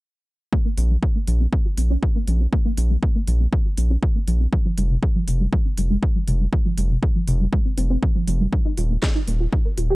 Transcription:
0.53 A#3, kick
0.65 A#3
0.78 A#1 C4, open hi-hat
0.90 F3
1.03 C#5, kick
1.15 A#3
1.27 A#1 F3, open hi-hat
1.40 C4
1.52 C#4, kick
1.65 F4
1.77 A#1 C4, open hi-hat
1.90 C#4
2.03 F4, kick
2.15 A#3
2.28 A#1 F3, open hi-hat
2.40 C4
2.53 A#3, kick
2.65 A#3
2.77 A#1 C4, open hi-hat
2.90 F3
3.03 C#5, kick
3.15 A#3
3.27 A#1 F3, open hi-hat
3.40 C4
3.53 C#4, kick
3.65 F4
3.77 A#1 C4, open hi-hat
3.90 C#4
4.03 F4, kick
4.15 A#3
4.27 A#1 F3, open hi-hat
4.40 C4
4.53 F3, kick
4.65 F3
4.78 F1 G3, open hi-hat
4.90 C3
5.03 G#4, kick
5.15 F3
5.28 F1 C3, open hi-hat
5.40 G3
5.53 G#3, kick
5.65 C4
5.78 F1 G3, open hi-hat
5.90 G#3
6.03 C4, kick
6.15 F3
6.28 F1 C3, open hi-hat
6.40 G3
6.53 F3, kick
6.65 F3
6.78 F1 G3, open hi-hat
6.90 C3
7.03 G#4, kick
7.15 F3
7.28 F1 C3, open hi-hat
7.40 G3
7.53 G#3, kick
7.65 C4
7.78 F1 C4, open hi-hat
7.90 C4
8.03 F3, kick
8.15 F3
8.27 F1 F3, open hi-hat
8.40 G3
8.53 D#4, kick
8.65 D#4
8.77 D#1 F4, open hi-hat
8.90 A#3
9.03 G5, kick, snare
9.15 D#4
9.28 D#1 A#3, open hi-hat
9.40 F4
9.52 G4, kick
9.65 A#4
9.78 D#1 F4, open hi-hat
9.90 G4

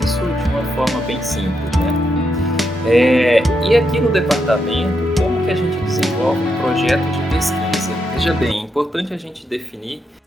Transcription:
Already playing: B2 A3 B3 D4 E4 A4
0.02 B1 D4, kick, closed hi-hat
0.44 A3, kick
0.87 D4, snare, closed hi-hat, tambourine
1.30 D2 A3
1.72 E2 D3 E3 B3 E4 A4, kick, closed hi-hat
1.76 D4
2.16 B3 E4
2.39 F#2
2.59 D4, snare, closed hi-hat, tambourine
3.01 A4
3.44 E2 D4, kick, closed hi-hat
3.49 A4
4.31 B3 G#4, snare, closed hi-hat, tambourine
4.74 E2
5.16 F#2 C#3 F#3 F#4, kick, closed hi-hat
5.82 G#2
6.02 C#4 E4, snare, closed hi-hat, tambourine
6.11 F#4
6.18 E4
6.46 F#4
6.89 F#2 C#4, closed hi-hat
7.31 F#4, kick
7.74 A3, snare, closed hi-hat, tambourine
8.16 E2 F#4

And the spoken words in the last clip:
Isso de uma forma bem simples, né? É, e aqui no departamento, como que a gente desenvolve um projeto de pesquisa? Veja bem, é importante a gente definir